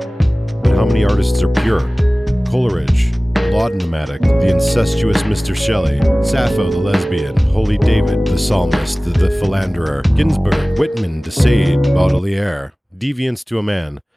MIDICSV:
0, 0, Header, 1, 5, 480
1, 0, Start_track
1, 0, Tempo, 895522
1, 350, Time_signature, 4, 2, 24, 8
1, 6533, End_track
2, 0, Start_track
2, 0, Title_t, "Vibraphone"
2, 0, Program_c, 0, 11
2, 356, Note_on_c, 0, 71, 94
2, 811, Note_off_c, 0, 71, 0
2, 1074, Note_on_c, 0, 68, 77
2, 1197, Note_off_c, 0, 68, 0
2, 1796, Note_on_c, 0, 70, 69
2, 2011, Note_off_c, 0, 70, 0
2, 2278, Note_on_c, 0, 73, 104
2, 2493, Note_off_c, 0, 73, 0
2, 2521, Note_on_c, 0, 70, 77
2, 2734, Note_off_c, 0, 70, 0
2, 3002, Note_on_c, 0, 73, 71
2, 3122, Note_off_c, 0, 73, 0
2, 3240, Note_on_c, 0, 73, 81
2, 3454, Note_off_c, 0, 73, 0
2, 3480, Note_on_c, 0, 69, 77
2, 3833, Note_off_c, 0, 69, 0
2, 4196, Note_on_c, 0, 71, 98
2, 4651, Note_off_c, 0, 71, 0
2, 4920, Note_on_c, 0, 68, 75
2, 5041, Note_off_c, 0, 68, 0
2, 5642, Note_on_c, 0, 70, 63
2, 5855, Note_off_c, 0, 70, 0
2, 6115, Note_on_c, 0, 71, 95
2, 6353, Note_off_c, 0, 71, 0
2, 6358, Note_on_c, 0, 73, 78
2, 6533, Note_off_c, 0, 73, 0
2, 6533, End_track
3, 0, Start_track
3, 0, Title_t, "Felt piano"
3, 0, Program_c, 1, 0
3, 0, Control_c, 1, 64, 127
3, 0, Note_on_c, 1, 45, 71
3, 0, Note_on_c, 1, 55, 67
3, 0, Note_on_c, 1, 61, 63
3, 0, Note_on_c, 1, 71, 70
3, 322, Note_off_c, 1, 45, 0
3, 330, Note_off_c, 1, 55, 0
3, 338, Note_off_c, 1, 61, 0
3, 339, Note_on_c, 1, 59, 67
3, 344, Note_off_c, 1, 71, 0
3, 351, Note_on_c, 1, 54, 59
3, 357, Control_c, 1, 64, 0
3, 366, Note_on_c, 1, 63, 67
3, 380, Note_on_c, 1, 67, 61
3, 406, Note_off_c, 1, 67, 0
3, 416, Note_on_c, 1, 68, 72
3, 458, Control_c, 1, 64, 127
3, 2243, Note_off_c, 1, 59, 0
3, 2249, Note_off_c, 1, 54, 0
3, 2250, Note_on_c, 1, 46, 63
3, 2256, Note_off_c, 1, 63, 0
3, 2269, Note_on_c, 1, 52, 63
3, 2276, Control_c, 1, 64, 0
3, 2280, Note_on_c, 1, 61, 60
3, 2281, Note_off_c, 1, 68, 0
3, 2296, Note_on_c, 1, 68, 74
3, 2382, Control_c, 1, 64, 127
3, 3201, Note_off_c, 1, 46, 0
3, 3210, Note_off_c, 1, 52, 0
3, 3213, Note_on_c, 1, 45, 66
3, 3216, Note_off_c, 1, 61, 0
3, 3224, Note_off_c, 1, 68, 0
3, 3231, Note_on_c, 1, 55, 56
3, 3237, Control_c, 1, 64, 0
3, 3243, Note_on_c, 1, 60, 51
3, 3258, Note_on_c, 1, 71, 77
3, 3277, Note_off_c, 1, 60, 0
3, 3279, Note_on_c, 1, 61, 56
3, 3317, Control_c, 1, 64, 127
3, 4162, Note_off_c, 1, 45, 0
3, 4171, Note_off_c, 1, 55, 0
3, 4174, Note_on_c, 1, 56, 67
3, 4185, Note_off_c, 1, 71, 0
3, 4187, Note_on_c, 1, 63, 60
3, 4196, Note_off_c, 1, 61, 0
3, 4198, Control_c, 1, 64, 0
3, 4203, Note_on_c, 1, 66, 58
3, 4218, Note_on_c, 1, 59, 73
3, 4298, Control_c, 1, 64, 127
3, 6081, Note_off_c, 1, 56, 0
3, 6087, Note_off_c, 1, 63, 0
3, 6092, Note_on_c, 1, 49, 64
3, 6095, Note_off_c, 1, 66, 0
3, 6098, Note_off_c, 1, 59, 0
3, 6106, Note_on_c, 1, 59, 60
3, 6118, Control_c, 1, 64, 0
3, 6123, Note_on_c, 1, 65, 60
3, 6137, Note_on_c, 1, 62, 73
3, 6214, Control_c, 1, 64, 127
3, 6533, Note_off_c, 1, 49, 0
3, 6533, Note_off_c, 1, 59, 0
3, 6533, Note_off_c, 1, 62, 0
3, 6533, Note_off_c, 1, 65, 0
3, 6533, End_track
4, 0, Start_track
4, 0, Title_t, "Upright bass"
4, 0, Program_c, 2, 32
4, 112, Note_on_c, 2, 33, 98
4, 339, Note_off_c, 2, 33, 0
4, 350, Note_on_c, 2, 35, 103
4, 1188, Note_off_c, 2, 35, 0
4, 1215, Note_on_c, 2, 35, 89
4, 1536, Note_off_c, 2, 35, 0
4, 1549, Note_on_c, 2, 34, 90
4, 1909, Note_off_c, 2, 34, 0
4, 2273, Note_on_c, 2, 34, 98
4, 3109, Note_off_c, 2, 34, 0
4, 3131, Note_on_c, 2, 37, 77
4, 3226, Note_off_c, 2, 37, 0
4, 3230, Note_on_c, 2, 33, 97
4, 3458, Note_off_c, 2, 33, 0
4, 3474, Note_on_c, 2, 31, 88
4, 3700, Note_off_c, 2, 31, 0
4, 3952, Note_on_c, 2, 30, 81
4, 4179, Note_off_c, 2, 30, 0
4, 4196, Note_on_c, 2, 32, 102
4, 5030, Note_off_c, 2, 32, 0
4, 5052, Note_on_c, 2, 32, 81
4, 5374, Note_off_c, 2, 32, 0
4, 5390, Note_on_c, 2, 30, 95
4, 5750, Note_off_c, 2, 30, 0
4, 6112, Note_on_c, 2, 37, 108
4, 6533, Note_off_c, 2, 37, 0
4, 6533, End_track
5, 0, Start_track
5, 0, Title_t, "Drums"
5, 4, Note_on_c, 9, 82, 45
5, 58, Note_off_c, 9, 82, 0
5, 108, Note_on_c, 9, 36, 88
5, 116, Note_on_c, 9, 42, 57
5, 116, Note_on_c, 9, 82, 42
5, 161, Note_off_c, 9, 36, 0
5, 170, Note_off_c, 9, 42, 0
5, 170, Note_off_c, 9, 82, 0
5, 259, Note_on_c, 9, 82, 43
5, 312, Note_off_c, 9, 82, 0
5, 348, Note_on_c, 9, 36, 99
5, 352, Note_on_c, 9, 82, 45
5, 402, Note_off_c, 9, 36, 0
5, 406, Note_off_c, 9, 82, 0
5, 481, Note_on_c, 9, 82, 43
5, 534, Note_off_c, 9, 82, 0
5, 585, Note_on_c, 9, 42, 60
5, 585, Note_on_c, 9, 82, 43
5, 639, Note_off_c, 9, 42, 0
5, 639, Note_off_c, 9, 82, 0
5, 719, Note_on_c, 9, 82, 52
5, 773, Note_off_c, 9, 82, 0
5, 830, Note_on_c, 9, 82, 70
5, 841, Note_on_c, 9, 38, 109
5, 883, Note_off_c, 9, 82, 0
5, 895, Note_off_c, 9, 38, 0
5, 959, Note_on_c, 9, 82, 40
5, 1013, Note_off_c, 9, 82, 0
5, 1059, Note_on_c, 9, 42, 49
5, 1059, Note_on_c, 9, 82, 36
5, 1067, Note_on_c, 9, 36, 87
5, 1113, Note_off_c, 9, 42, 0
5, 1113, Note_off_c, 9, 82, 0
5, 1121, Note_off_c, 9, 36, 0
5, 1217, Note_on_c, 9, 82, 47
5, 1270, Note_off_c, 9, 82, 0
5, 1315, Note_on_c, 9, 82, 64
5, 1369, Note_off_c, 9, 82, 0
5, 1442, Note_on_c, 9, 82, 42
5, 1496, Note_off_c, 9, 82, 0
5, 1543, Note_on_c, 9, 42, 72
5, 1543, Note_on_c, 9, 82, 50
5, 1547, Note_on_c, 9, 36, 92
5, 1596, Note_off_c, 9, 42, 0
5, 1596, Note_off_c, 9, 82, 0
5, 1601, Note_off_c, 9, 36, 0
5, 1675, Note_on_c, 9, 82, 36
5, 1729, Note_off_c, 9, 82, 0
5, 1799, Note_on_c, 9, 82, 63
5, 1800, Note_on_c, 9, 38, 108
5, 1852, Note_off_c, 9, 82, 0
5, 1853, Note_off_c, 9, 38, 0
5, 1927, Note_on_c, 9, 82, 47
5, 1980, Note_off_c, 9, 82, 0
5, 2039, Note_on_c, 9, 42, 56
5, 2039, Note_on_c, 9, 82, 37
5, 2092, Note_off_c, 9, 42, 0
5, 2092, Note_off_c, 9, 82, 0
5, 2177, Note_on_c, 9, 82, 36
5, 2231, Note_off_c, 9, 82, 0
5, 2269, Note_on_c, 9, 36, 106
5, 2274, Note_on_c, 9, 82, 49
5, 2323, Note_off_c, 9, 36, 0
5, 2328, Note_off_c, 9, 82, 0
5, 2403, Note_on_c, 9, 82, 38
5, 2456, Note_off_c, 9, 82, 0
5, 2506, Note_on_c, 9, 42, 54
5, 2506, Note_on_c, 9, 82, 46
5, 2559, Note_off_c, 9, 42, 0
5, 2559, Note_off_c, 9, 82, 0
5, 2636, Note_on_c, 9, 82, 50
5, 2690, Note_off_c, 9, 82, 0
5, 2751, Note_on_c, 9, 82, 65
5, 2762, Note_on_c, 9, 38, 112
5, 2805, Note_off_c, 9, 82, 0
5, 2816, Note_off_c, 9, 38, 0
5, 2880, Note_on_c, 9, 82, 45
5, 2934, Note_off_c, 9, 82, 0
5, 2984, Note_on_c, 9, 42, 47
5, 2984, Note_on_c, 9, 82, 35
5, 3038, Note_off_c, 9, 42, 0
5, 3038, Note_off_c, 9, 82, 0
5, 3140, Note_on_c, 9, 82, 45
5, 3193, Note_off_c, 9, 82, 0
5, 3227, Note_on_c, 9, 36, 93
5, 3238, Note_on_c, 9, 82, 59
5, 3281, Note_off_c, 9, 36, 0
5, 3292, Note_off_c, 9, 82, 0
5, 3366, Note_on_c, 9, 82, 44
5, 3420, Note_off_c, 9, 82, 0
5, 3467, Note_on_c, 9, 42, 64
5, 3467, Note_on_c, 9, 82, 54
5, 3520, Note_off_c, 9, 42, 0
5, 3520, Note_off_c, 9, 82, 0
5, 3598, Note_on_c, 9, 82, 36
5, 3651, Note_off_c, 9, 82, 0
5, 3719, Note_on_c, 9, 82, 66
5, 3720, Note_on_c, 9, 38, 121
5, 3773, Note_off_c, 9, 82, 0
5, 3774, Note_off_c, 9, 38, 0
5, 3847, Note_on_c, 9, 82, 42
5, 3901, Note_off_c, 9, 82, 0
5, 3950, Note_on_c, 9, 36, 97
5, 3960, Note_on_c, 9, 42, 54
5, 3960, Note_on_c, 9, 82, 35
5, 4003, Note_off_c, 9, 36, 0
5, 4014, Note_off_c, 9, 42, 0
5, 4014, Note_off_c, 9, 82, 0
5, 4100, Note_on_c, 9, 82, 40
5, 4154, Note_off_c, 9, 82, 0
5, 4191, Note_on_c, 9, 36, 100
5, 4197, Note_on_c, 9, 82, 49
5, 4244, Note_off_c, 9, 36, 0
5, 4250, Note_off_c, 9, 82, 0
5, 4326, Note_on_c, 9, 82, 37
5, 4380, Note_off_c, 9, 82, 0
5, 4428, Note_on_c, 9, 42, 61
5, 4428, Note_on_c, 9, 82, 44
5, 4482, Note_off_c, 9, 42, 0
5, 4482, Note_off_c, 9, 82, 0
5, 4561, Note_on_c, 9, 82, 45
5, 4615, Note_off_c, 9, 82, 0
5, 4671, Note_on_c, 9, 82, 77
5, 4682, Note_on_c, 9, 38, 105
5, 4724, Note_off_c, 9, 82, 0
5, 4736, Note_off_c, 9, 38, 0
5, 4800, Note_on_c, 9, 82, 50
5, 4853, Note_off_c, 9, 82, 0
5, 4901, Note_on_c, 9, 42, 46
5, 4901, Note_on_c, 9, 82, 37
5, 4907, Note_on_c, 9, 36, 85
5, 4955, Note_off_c, 9, 42, 0
5, 4955, Note_off_c, 9, 82, 0
5, 4961, Note_off_c, 9, 36, 0
5, 5059, Note_on_c, 9, 82, 48
5, 5113, Note_off_c, 9, 82, 0
5, 5156, Note_on_c, 9, 82, 57
5, 5210, Note_off_c, 9, 82, 0
5, 5283, Note_on_c, 9, 82, 48
5, 5337, Note_off_c, 9, 82, 0
5, 5383, Note_on_c, 9, 42, 72
5, 5383, Note_on_c, 9, 82, 50
5, 5387, Note_on_c, 9, 36, 94
5, 5437, Note_off_c, 9, 42, 0
5, 5437, Note_off_c, 9, 82, 0
5, 5441, Note_off_c, 9, 36, 0
5, 5517, Note_on_c, 9, 82, 38
5, 5571, Note_off_c, 9, 82, 0
5, 5639, Note_on_c, 9, 82, 70
5, 5640, Note_on_c, 9, 38, 116
5, 5692, Note_off_c, 9, 82, 0
5, 5693, Note_off_c, 9, 38, 0
5, 5768, Note_on_c, 9, 82, 41
5, 5821, Note_off_c, 9, 82, 0
5, 5879, Note_on_c, 9, 42, 55
5, 5879, Note_on_c, 9, 82, 38
5, 5933, Note_off_c, 9, 42, 0
5, 5933, Note_off_c, 9, 82, 0
5, 6021, Note_on_c, 9, 82, 39
5, 6075, Note_off_c, 9, 82, 0
5, 6108, Note_on_c, 9, 36, 116
5, 6113, Note_on_c, 9, 82, 55
5, 6162, Note_off_c, 9, 36, 0
5, 6167, Note_off_c, 9, 82, 0
5, 6244, Note_on_c, 9, 82, 38
5, 6297, Note_off_c, 9, 82, 0
5, 6346, Note_on_c, 9, 42, 55
5, 6346, Note_on_c, 9, 82, 42
5, 6400, Note_off_c, 9, 42, 0
5, 6400, Note_off_c, 9, 82, 0
5, 6478, Note_on_c, 9, 82, 47
5, 6531, Note_off_c, 9, 82, 0
5, 6533, End_track
0, 0, End_of_file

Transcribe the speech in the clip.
But how many artists are pure? Coleridge, the laudanum addict, the incestuous Mr. Shelley, Sappho the lesbian, Holy David the psalmist, the, the philanderer, Ginsberg, Whitman, de Sade, Baudelaire, deviance to a man.